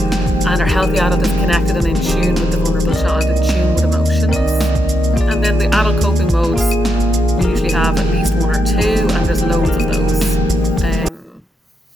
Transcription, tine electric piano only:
0, 0, Header, 1, 2, 480
1, 0, Start_track
1, 0, Tempo, 560748
1, 582, Time_signature, 4, 2, 24, 8
1, 9488, End_track
2, 0, Start_track
2, 0, Title_t, "Tine electric piano"
2, 0, Program_c, 0, 4
2, 0, Control_c, 0, 64, 127
2, 0, Note_on_c, 0, 53, 88
2, 0, Note_on_c, 0, 63, 75
2, 0, Note_on_c, 0, 67, 82
2, 0, Note_on_c, 0, 68, 78
2, 0, Note_on_c, 0, 70, 91
2, 0, Note_on_c, 0, 72, 94
2, 541, Note_off_c, 0, 53, 0
2, 549, Note_off_c, 0, 63, 0
2, 554, Note_on_c, 0, 53, 80
2, 557, Note_off_c, 0, 67, 0
2, 564, Note_off_c, 0, 68, 0
2, 569, Note_on_c, 0, 63, 77
2, 572, Note_off_c, 0, 72, 0
2, 584, Note_on_c, 0, 67, 77
2, 601, Note_on_c, 0, 68, 82
2, 616, Note_off_c, 0, 70, 0
2, 616, Note_on_c, 0, 70, 94
2, 1741, Note_off_c, 0, 53, 0
2, 1748, Note_off_c, 0, 63, 0
2, 1750, Note_on_c, 0, 53, 87
2, 1756, Note_off_c, 0, 67, 0
2, 1764, Note_off_c, 0, 68, 0
2, 1764, Note_on_c, 0, 63, 81
2, 1771, Note_off_c, 0, 70, 0
2, 1781, Note_on_c, 0, 67, 80
2, 1797, Note_on_c, 0, 68, 77
2, 1811, Note_on_c, 0, 72, 93
2, 2458, Note_off_c, 0, 53, 0
2, 2465, Note_off_c, 0, 63, 0
2, 2472, Note_on_c, 0, 60, 85
2, 2474, Note_off_c, 0, 67, 0
2, 2482, Note_off_c, 0, 68, 0
2, 2489, Note_off_c, 0, 72, 0
2, 2492, Note_on_c, 0, 70, 80
2, 2511, Control_c, 0, 64, 0
2, 2511, Note_on_c, 0, 74, 84
2, 2533, Note_on_c, 0, 75, 95
2, 2649, Control_c, 0, 64, 127
2, 3659, Note_off_c, 0, 60, 0
2, 3669, Note_off_c, 0, 70, 0
2, 3672, Note_on_c, 0, 60, 84
2, 3679, Note_off_c, 0, 74, 0
2, 3690, Note_off_c, 0, 75, 0
2, 3693, Note_on_c, 0, 70, 74
2, 3713, Note_on_c, 0, 74, 85
2, 3733, Note_on_c, 0, 75, 96
2, 4379, Note_off_c, 0, 60, 0
2, 4390, Note_off_c, 0, 70, 0
2, 4398, Note_on_c, 0, 58, 84
2, 4400, Note_off_c, 0, 74, 0
2, 4410, Note_off_c, 0, 75, 0
2, 4417, Note_on_c, 0, 65, 76
2, 4433, Control_c, 0, 64, 0
2, 4435, Note_on_c, 0, 68, 76
2, 4457, Note_on_c, 0, 74, 92
2, 4588, Control_c, 0, 64, 127
2, 5582, Note_off_c, 0, 58, 0
2, 5592, Note_off_c, 0, 65, 0
2, 5592, Note_on_c, 0, 58, 89
2, 5601, Note_off_c, 0, 68, 0
2, 5612, Note_off_c, 0, 74, 0
2, 5613, Note_on_c, 0, 65, 77
2, 5633, Note_on_c, 0, 68, 82
2, 5654, Note_on_c, 0, 77, 96
2, 6300, Note_off_c, 0, 58, 0
2, 6310, Note_off_c, 0, 65, 0
2, 6316, Note_on_c, 0, 53, 88
2, 6320, Note_off_c, 0, 68, 0
2, 6329, Note_on_c, 0, 63, 75
2, 6330, Note_off_c, 0, 77, 0
2, 6346, Note_on_c, 0, 67, 79
2, 6352, Control_c, 0, 64, 0
2, 6360, Note_on_c, 0, 68, 78
2, 6373, Note_on_c, 0, 70, 97
2, 6514, Control_c, 0, 64, 127
2, 7502, Note_off_c, 0, 53, 0
2, 7508, Note_off_c, 0, 63, 0
2, 7511, Note_on_c, 0, 53, 87
2, 7516, Note_off_c, 0, 67, 0
2, 7523, Note_off_c, 0, 68, 0
2, 7526, Note_on_c, 0, 63, 81
2, 7530, Note_off_c, 0, 70, 0
2, 7539, Note_on_c, 0, 67, 80
2, 7554, Note_on_c, 0, 68, 80
2, 7570, Note_on_c, 0, 72, 96
2, 8219, Note_off_c, 0, 53, 0
2, 8226, Note_off_c, 0, 63, 0
2, 8232, Note_on_c, 0, 53, 87
2, 8233, Note_off_c, 0, 67, 0
2, 8240, Note_off_c, 0, 68, 0
2, 8246, Note_on_c, 0, 63, 83
2, 8248, Note_off_c, 0, 72, 0
2, 8263, Note_on_c, 0, 67, 82
2, 8278, Note_on_c, 0, 68, 83
2, 8291, Note_on_c, 0, 70, 102
2, 9419, Note_off_c, 0, 53, 0
2, 9427, Note_off_c, 0, 63, 0
2, 9431, Note_on_c, 0, 53, 85
2, 9435, Note_off_c, 0, 67, 0
2, 9443, Note_off_c, 0, 68, 0
2, 9445, Note_on_c, 0, 63, 84
2, 9449, Note_off_c, 0, 70, 0
2, 9461, Note_on_c, 0, 67, 79
2, 9488, Note_off_c, 0, 53, 0
2, 9488, Note_off_c, 0, 63, 0
2, 9488, Note_off_c, 0, 67, 0
2, 9488, End_track
0, 0, End_of_file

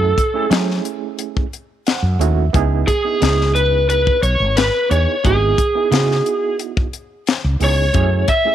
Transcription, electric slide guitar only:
0, 0, Header, 1, 2, 480
1, 0, Start_track
1, 0, Key_signature, 4, "minor"
1, 0, Tempo, 675676
1, 1802, Time_signature, 4, 2, 24, 8
1, 6072, End_track
2, 0, Start_track
2, 0, Title_t, "Electric slide guitar"
2, 0, Program_c, 0, 29
2, 0, Note_on_c, 0, 69, 79
2, 342, Note_off_c, 0, 69, 0
2, 2041, Note_on_c, 0, 68, 80
2, 2493, Note_off_c, 0, 68, 0
2, 2521, Note_on_c, 0, 71, 79
2, 2758, Note_off_c, 0, 71, 0
2, 2767, Note_on_c, 0, 71, 98
2, 3003, Note_off_c, 0, 71, 0
2, 3005, Note_on_c, 0, 73, 82
2, 3245, Note_on_c, 0, 71, 96
2, 3251, Note_off_c, 0, 73, 0
2, 3486, Note_off_c, 0, 71, 0
2, 3489, Note_on_c, 0, 73, 89
2, 3732, Note_off_c, 0, 73, 0
2, 3736, Note_on_c, 0, 68, 85
2, 4660, Note_off_c, 0, 68, 0
2, 5426, Note_on_c, 0, 73, 89
2, 5889, Note_on_c, 0, 76, 106
2, 5908, Note_off_c, 0, 73, 0
2, 6072, Note_off_c, 0, 76, 0
2, 6072, End_track
0, 0, End_of_file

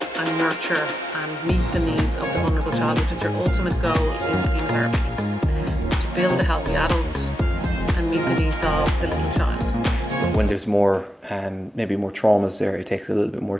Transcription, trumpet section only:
0, 0, Header, 1, 2, 480
1, 0, Start_track
1, 0, Key_signature, -5, "minor"
1, 0, Tempo, 491803
1, 1456, Time_signature, 4, 2, 24, 8
1, 10260, End_track
2, 0, Start_track
2, 0, Title_t, "Trumpet section"
2, 0, Program_c, 0, 61
2, 255, Note_on_c, 0, 70, 96
2, 932, Note_off_c, 0, 70, 0
2, 2178, Note_on_c, 0, 73, 95
2, 2342, Note_off_c, 0, 73, 0
2, 3377, Note_on_c, 0, 77, 97
2, 3542, Note_off_c, 0, 77, 0
2, 3747, Note_on_c, 0, 75, 96
2, 4074, Note_off_c, 0, 75, 0
2, 4096, Note_on_c, 0, 77, 93
2, 4773, Note_off_c, 0, 77, 0
2, 6018, Note_on_c, 0, 73, 93
2, 6182, Note_off_c, 0, 73, 0
2, 7220, Note_on_c, 0, 77, 96
2, 7384, Note_off_c, 0, 77, 0
2, 7460, Note_on_c, 0, 72, 98
2, 7624, Note_off_c, 0, 72, 0
2, 7939, Note_on_c, 0, 70, 93
2, 8614, Note_off_c, 0, 70, 0
2, 9858, Note_on_c, 0, 73, 94
2, 10023, Note_off_c, 0, 73, 0
2, 10260, End_track
0, 0, End_of_file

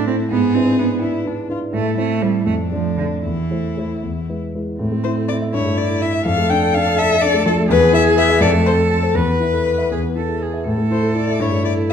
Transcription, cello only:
0, 0, Header, 1, 2, 480
1, 0, Start_track
1, 0, Key_signature, 0, "minor"
1, 0, Tempo, 476569
1, 313, Time_signature, 6, 3, 24, 8
1, 2237, Tempo, 511945
1, 5117, Tempo, 478469
1, 7997, Tempo, 497100
1, 11626, End_track
2, 0, Start_track
2, 0, Title_t, "Cello"
2, 0, Program_c, 0, 42
2, 70, Note_on_c, 0, 60, 84
2, 150, Note_off_c, 0, 60, 0
2, 313, Note_on_c, 0, 59, 94
2, 547, Note_on_c, 0, 60, 95
2, 562, Note_off_c, 0, 59, 0
2, 791, Note_on_c, 0, 59, 83
2, 806, Note_off_c, 0, 60, 0
2, 1030, Note_off_c, 0, 59, 0
2, 1754, Note_on_c, 0, 57, 89
2, 1977, Note_off_c, 0, 57, 0
2, 1988, Note_on_c, 0, 57, 91
2, 2235, Note_on_c, 0, 55, 80
2, 2249, Note_off_c, 0, 57, 0
2, 2453, Note_off_c, 0, 55, 0
2, 2459, Note_on_c, 0, 57, 83
2, 2534, Note_off_c, 0, 57, 0
2, 2709, Note_on_c, 0, 53, 74
2, 2936, Note_off_c, 0, 53, 0
2, 2942, Note_on_c, 0, 50, 66
2, 3017, Note_off_c, 0, 50, 0
2, 3191, Note_on_c, 0, 52, 66
2, 3912, Note_off_c, 0, 52, 0
2, 4649, Note_on_c, 0, 60, 73
2, 5319, Note_off_c, 0, 60, 0
2, 5362, Note_on_c, 0, 64, 77
2, 6066, Note_off_c, 0, 64, 0
2, 6081, Note_on_c, 0, 69, 96
2, 7488, Note_off_c, 0, 69, 0
2, 7519, Note_on_c, 0, 68, 120
2, 8234, Note_on_c, 0, 69, 103
2, 8248, Note_off_c, 0, 68, 0
2, 8966, Note_on_c, 0, 71, 80
2, 8980, Note_off_c, 0, 69, 0
2, 9635, Note_off_c, 0, 71, 0
2, 9687, Note_on_c, 0, 68, 64
2, 9765, Note_off_c, 0, 68, 0
2, 9928, Note_on_c, 0, 69, 62
2, 10175, Note_on_c, 0, 68, 58
2, 10189, Note_off_c, 0, 69, 0
2, 10413, Note_off_c, 0, 68, 0
2, 10417, Note_on_c, 0, 69, 84
2, 11137, Note_on_c, 0, 64, 73
2, 11151, Note_off_c, 0, 69, 0
2, 11626, Note_off_c, 0, 64, 0
2, 11626, End_track
0, 0, End_of_file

